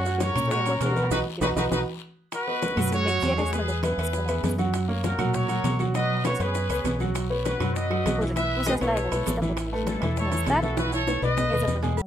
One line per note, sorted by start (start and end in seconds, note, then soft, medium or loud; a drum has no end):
0.00 0.30 F#2 medium
0.00 0.20 C#4 medium
0.00 0.19 F#4 medium
0.06 0.31 F#4 medium
0.06 0.31 F#5 medium
0.06 0.31 F#6 medium
0.06 high conga soft
0.06 maracas medium
0.20 0.51 A#4 medium
0.20 0.50 C#5 loud
0.20 high bongo medium
0.20 high conga medium
0.20 high timbale medium
0.20 low timbale medium
0.20 short guiro medium
0.20 maracas medium
0.35 0.78 A#2 medium
0.35 0.48 C#4 medium
0.35 0.49 C#5 medium
0.35 0.49 C#6 medium
0.35 high bongo soft
0.35 low conga medium
0.35 high timbale medium
0.35 short guiro medium
0.35 maracas soft
0.51 0.64 F#4 medium
0.51 0.80 A#4 medium
0.51 0.79 C#5 loud
0.51 0.64 F#5 medium
0.51 0.64 F#6 medium
0.51 high bongo medium
0.51 high conga soft
0.51 long guiro medium
0.51 maracas medium
0.66 0.91 C#4 medium
0.66 0.91 C#5 medium
0.66 0.91 C#6 medium
0.66 high bongo soft
0.66 high conga soft
0.66 high timbale medium
0.66 maracas medium
0.81 1.09 B2 medium
0.81 1.10 F#4 medium
0.81 1.10 A#4 medium
0.81 high bongo soft
0.81 low bongo medium
0.81 high conga medium
0.81 high timbale medium
0.81 low timbale medium
0.81 short guiro medium
0.81 maracas medium
0.96 1.08 B3 medium
0.96 1.09 B4 medium
0.96 1.09 B5 medium
0.96 high bongo soft
0.96 high conga medium
0.96 short guiro medium
0.96 maracas soft
1.11 1.22 B1 medium
1.11 1.19 D#4 loud
1.11 1.21 F#4 medium
1.11 1.19 F#4 loud
1.11 1.21 B4 medium
1.11 1.19 B4 loud
1.11 1.21 D#5 medium
1.11 low bongo loud
1.11 high conga medium
1.11 high timbale loud
1.11 long guiro medium
1.11 maracas loud
1.41 1.52 B1 loud
1.41 1.50 D#4 medium
1.41 1.51 F#4 loud
1.41 1.49 F#4 loud
1.41 1.51 B4 loud
1.41 1.50 B4 medium
1.41 1.51 D#5 loud
1.41 low bongo loud
1.41 high conga loud
1.41 high timbale loud
1.41 maracas loud
1.56 1.68 B1 loud
1.56 1.64 D#4 loud
1.56 1.66 F#4 loud
1.56 1.64 F#4 medium
1.56 1.66 B4 medium
1.56 1.64 B4 medium
1.56 1.66 D#5 loud
1.56 low bongo medium
1.56 high conga loud
1.56 high timbale loud
1.56 long guiro loud
1.56 maracas loud
1.72 1.83 B1 loud
1.72 1.80 D#4 loud
1.72 1.82 F#4 loud
1.72 1.80 F#4 medium
1.72 1.81 B4 medium
1.72 1.80 B4 medium
1.72 1.81 D#5 medium
1.72 low bongo loud
1.72 high conga loud
1.72 high timbale medium
1.72 long guiro loud
1.72 maracas medium
2.32 2.90 F#4 medium
2.32 2.90 B4 loud
2.32 high bongo medium
2.32 high conga soft
2.32 high timbale medium
2.32 long guiro medium
2.32 maracas medium
2.47 2.72 B3 medium
2.47 2.72 B4 medium
2.47 2.72 D#5 medium
2.47 high conga soft
2.62 high bongo medium
2.62 high conga medium
2.62 high timbale medium
2.62 low timbale medium
2.62 short guiro medium
2.62 maracas medium
2.77 3.19 F#2 loud
2.77 3.02 F#3 medium
2.77 3.02 F#4 medium
2.77 3.03 F#5 medium
2.77 high bongo soft
2.77 low conga medium
2.77 high timbale medium
2.77 short guiro medium
2.77 maracas soft
2.92 3.50 F#4 medium
2.92 3.50 C#5 loud
2.92 high bongo medium
2.92 high conga soft
2.92 maracas medium
3.07 3.32 F#3 medium
3.07 3.32 F#4 medium
3.07 3.32 F#5 medium
3.07 high bongo soft
3.07 high conga soft
3.07 high timbale medium
3.07 maracas medium
3.22 3.93 E2 medium
3.22 high bongo soft
3.22 low bongo medium
3.22 high conga medium
3.22 high timbale medium
3.22 low timbale medium
3.22 short guiro medium
3.22 maracas medium
3.37 3.50 G#3 medium
3.37 3.50 G#4 medium
3.37 3.50 G#5 medium
3.37 high bongo soft
3.37 high conga medium
3.37 short guiro medium
3.37 maracas soft
3.52 3.77 G#3 medium
3.52 3.78 G#4 medium
3.52 3.84 G#4 medium
3.52 3.83 B4 loud
3.52 3.78 G#5 medium
3.52 high bongo medium
3.52 high conga soft
3.52 high timbale medium
3.52 long guiro medium
3.52 maracas medium
3.68 high conga soft
3.68 maracas medium
3.83 3.96 B3 medium
3.83 4.55 G#4 medium
3.83 3.96 B4 medium
3.83 4.55 B4 medium
3.83 3.96 E5 medium
3.83 high bongo medium
3.83 high conga loud
3.83 high timbale medium
3.83 low timbale medium
3.83 short guiro medium
3.83 maracas medium
3.98 4.40 E2 medium
3.98 4.23 B3 medium
3.98 4.23 B4 medium
3.98 4.24 E5 medium
3.98 high bongo soft
3.98 high conga soft
3.98 high timbale medium
3.98 short guiro medium
3.98 maracas soft
4.13 high bongo medium
4.13 high conga soft
4.13 long guiro medium
4.13 maracas medium
4.28 4.53 B3 medium
4.28 4.53 B4 medium
4.28 4.54 E5 medium
4.28 high bongo soft
4.28 high conga soft
4.28 high timbale medium
4.28 maracas medium
4.43 5.13 F#2 medium
4.43 high bongo soft
4.43 low bongo medium
4.43 high conga medium
4.43 high timbale medium
4.43 low timbale medium
4.43 short guiro medium
4.43 maracas medium
4.58 4.83 F#3 medium
4.58 4.83 F#4 medium
4.58 4.84 F#5 medium
4.58 high bongo soft
4.58 high conga medium
4.58 short guiro medium
4.58 maracas soft
4.74 high bongo medium
4.74 high timbale medium
4.74 long guiro medium
4.74 maracas medium
4.88 5.13 A#3 medium
4.88 5.13 A#4 medium
4.88 5.14 C#5 medium
4.88 high conga soft
5.04 5.33 F#4 medium
5.04 5.32 A#4 medium
5.04 high bongo medium
5.04 high conga medium
5.04 high timbale medium
5.04 low timbale medium
5.04 short guiro medium
5.04 maracas medium
5.18 5.61 A#2 medium
5.18 5.44 F#3 medium
5.18 5.44 F#4 medium
5.18 5.44 F#5 medium
5.18 high bongo soft
5.18 low conga medium
5.18 high timbale medium
5.18 short guiro medium
5.18 maracas soft
5.34 5.80 A#4 medium
5.34 5.80 C#5 loud
5.34 high bongo medium
5.34 high conga soft
5.34 low conga medium
5.34 long guiro medium
5.34 maracas medium
5.49 5.74 F#3 medium
5.49 5.74 F#4 medium
5.49 5.74 F#5 medium
5.49 high bongo soft
5.49 high conga soft
5.49 high timbale medium
5.49 maracas medium
5.64 6.34 B2 medium
5.64 high bongo soft
5.64 low bongo medium
5.64 high conga medium
5.64 high timbale loud
5.64 low timbale medium
5.64 short guiro medium
5.64 maracas medium
5.79 5.92 F#3 medium
5.79 5.92 F#4 medium
5.79 5.92 F#5 medium
5.79 high bongo soft
5.79 high conga medium
5.79 short guiro medium
5.79 maracas soft
5.94 6.19 F#3 medium
5.94 6.20 F#4 medium
5.94 6.23 B4 medium
5.94 6.23 D#5 loud
5.94 6.20 F#5 medium
5.94 high bongo medium
5.94 high conga soft
5.94 high timbale medium
5.94 long guiro medium
5.94 maracas medium
6.10 high conga soft
6.24 6.37 B3 medium
6.24 6.39 F#4 medium
6.24 6.37 B4 medium
6.24 6.37 C#5 medium
6.24 6.39 C#5 medium
6.24 high bongo medium
6.24 high conga medium
6.24 high timbale medium
6.24 low timbale medium
6.24 short guiro medium
6.24 maracas medium
6.40 6.68 F#2 medium
6.40 6.65 B3 medium
6.40 7.01 G#4 medium
6.40 6.65 B4 medium
6.40 7.01 B4 medium
6.40 6.65 C#5 medium
6.40 high bongo soft
6.40 high conga soft
6.40 high timbale medium
6.40 short guiro medium
6.40 maracas soft
6.55 high bongo medium
6.55 high conga soft
6.55 long guiro medium
6.55 maracas medium
6.69 6.84 C#2 medium
6.69 6.95 B3 medium
6.69 6.95 B4 medium
6.69 6.95 C#5 medium
6.69 high bongo soft
6.69 high conga soft
6.69 high timbale medium
6.69 maracas medium
6.84 7.55 B1 medium
6.84 high bongo soft
6.84 low bongo medium
6.84 high conga medium
6.84 high timbale medium
6.84 low timbale medium
6.84 short guiro medium
6.84 maracas medium
7.00 7.25 F#3 medium
7.00 7.25 F#4 medium
7.00 7.25 F#5 medium
7.00 high bongo soft
7.00 high conga medium
7.00 short guiro medium
7.00 maracas soft
7.15 high bongo medium
7.15 high conga soft
7.15 high timbale medium
7.15 long guiro medium
7.15 maracas medium
7.30 7.55 B3 medium
7.30 7.55 B4 medium
7.30 7.55 C#5 medium
7.30 high conga soft
7.45 7.74 F#4 medium
7.45 7.74 B4 medium
7.45 high bongo medium
7.45 high conga medium
7.45 high timbale medium
7.45 low timbale medium
7.45 short guiro medium
7.45 maracas medium
7.60 8.02 F#2 medium
7.60 7.85 F#3 medium
7.60 7.85 F#4 medium
7.60 7.85 F#5 medium
7.60 high bongo soft
7.60 low conga medium
7.60 high timbale loud
7.60 short guiro medium
7.60 maracas soft
7.76 8.22 B4 medium
7.76 8.21 D#5 loud
7.76 high bongo medium
7.76 high conga soft
7.76 maracas medium
7.90 8.15 F#3 medium
7.90 8.15 F#4 medium
7.90 8.16 F#5 medium
7.90 high bongo soft
7.90 high conga soft
7.90 high timbale medium
8.05 8.76 B1 medium
8.05 high bongo soft
8.05 low bongo medium
8.05 high conga medium
8.05 high timbale medium
8.05 low timbale medium
8.05 short guiro medium
8.05 maracas medium
8.21 8.34 E3 medium
8.21 8.34 E4 medium
8.21 8.34 E5 medium
8.21 high bongo soft
8.21 high conga medium
8.21 short guiro medium
8.21 maracas soft
8.36 8.61 E3 medium
8.36 8.61 E4 medium
8.36 8.65 B4 medium
8.36 8.61 E5 medium
8.36 8.65 E5 loud
8.36 high bongo medium
8.36 high timbale medium
8.36 long guiro medium
8.36 maracas medium
8.51 high conga soft
8.66 8.79 G#3 medium
8.66 8.79 G#4 medium
8.66 8.79 B4 medium
8.66 8.75 B4 medium
8.66 8.74 D#5 loud
8.66 high bongo medium
8.66 high conga medium
8.66 high timbale medium
8.66 low timbale medium
8.66 short guiro medium
8.66 maracas medium
8.81 9.09 B1 medium
8.81 9.06 B3 medium
8.81 9.06 E4 medium
8.81 9.39 A4 medium
8.81 9.06 B4 medium
8.81 9.38 C#5 medium
8.81 high bongo soft
8.81 high timbale medium
8.81 short guiro medium
8.81 maracas soft
8.96 high bongo medium
8.96 high conga soft
8.96 long guiro medium
8.96 maracas medium
9.11 9.26 B1 medium
9.11 9.36 B3 medium
9.11 9.36 E4 medium
9.11 9.37 B4 medium
9.11 high bongo soft
9.11 high conga soft
9.11 high timbale loud
9.11 maracas medium
9.26 9.96 A1 medium
9.26 high bongo soft
9.26 low bongo medium
9.26 high conga medium
9.26 high timbale medium
9.26 low timbale medium
9.26 short guiro medium
9.26 maracas medium
9.42 9.66 E3 medium
9.42 9.67 E4 medium
9.42 9.67 E5 medium
9.42 high bongo soft
9.42 high conga medium
9.42 short guiro medium
9.42 maracas soft
9.57 high bongo medium
9.57 high conga soft
9.57 high timbale medium
9.57 long guiro medium
9.57 maracas medium
9.72 9.97 A3 medium
9.72 9.97 A4 medium
9.72 9.97 B4 medium
9.72 high conga soft
9.87 10.15 E4 medium
9.87 10.15 A4 medium
9.87 high bongo medium
9.87 high conga loud
9.87 high timbale medium
9.87 low timbale medium
9.87 short guiro medium
9.87 maracas medium
10.02 10.44 E2 medium
10.02 10.27 E3 medium
10.02 10.27 E4 medium
10.02 10.27 E5 medium
10.02 high bongo soft
10.02 low conga medium
10.02 high timbale medium
10.02 short guiro medium
10.02 maracas soft
10.17 10.48 A4 medium
10.17 10.48 C#5 medium
10.17 high bongo medium
10.17 high conga soft
10.17 low conga medium
10.17 long guiro medium
10.17 maracas medium
10.32 10.57 E3 medium
10.32 10.57 E4 medium
10.32 10.57 E5 medium
10.32 high bongo soft
10.32 high conga soft
10.32 high timbale medium
10.32 maracas medium
10.47 11.17 B1 medium
10.47 10.62 E4 medium
10.47 10.62 A4 medium
10.47 high bongo soft
10.47 low bongo medium
10.47 high conga medium
10.47 high timbale medium
10.47 low timbale medium
10.47 short guiro medium
10.47 maracas medium
10.62 10.75 E3 medium
10.62 10.75 E4 medium
10.62 10.77 F#4 medium
10.62 10.77 A4 medium
10.62 10.75 E5 medium
10.62 high bongo soft
10.62 high conga medium
10.62 short guiro medium
10.62 maracas soft
10.77 11.02 E3 medium
10.77 11.02 E4 medium
10.77 10.92 F#4 medium
10.77 10.92 B4 loud
10.77 11.02 E5 medium
10.77 high bongo medium
10.77 high conga medium
10.77 high timbale medium
10.77 long guiro medium
10.77 maracas medium
10.92 11.21 A4 medium
10.92 11.21 C#5 loud
10.92 high timbale medium
10.92 maracas medium
11.07 11.20 B3 medium
11.07 11.20 B4 medium
11.07 high bongo medium
11.07 high timbale medium
11.07 short guiro medium
11.07 maracas medium
11.22 11.50 B1 medium
11.22 11.47 B3 medium
11.22 11.47 B4 medium
11.22 11.79 B4 medium
11.22 11.48 D#5 medium
11.22 11.80 D#5 loud
11.22 high bongo soft
11.22 low conga medium
11.22 short guiro medium
11.22 maracas soft
11.37 high bongo medium
11.37 low conga loud
11.37 low timbale medium
11.37 long guiro medium
11.37 maracas medium
11.52 11.66 D#2 medium
11.52 11.77 B3 medium
11.52 11.78 B4 medium
11.52 11.78 D#5 medium
11.52 high bongo soft
11.52 low conga medium
11.67 12.02 E2 medium
11.67 high bongo soft
11.67 low bongo medium
11.67 low conga medium
11.67 short guiro medium
11.67 maracas medium
11.83 11.95 G#3 medium
11.83 11.95 G#4 medium
11.83 11.95 G#5 medium
11.83 high bongo soft
11.83 low conga medium
11.83 low timbale medium
11.83 short guiro medium
11.83 maracas soft
11.97 cowbell loud
11.97 high conga soft
11.97 low agogo loud
11.97 long guiro medium
11.97 maracas medium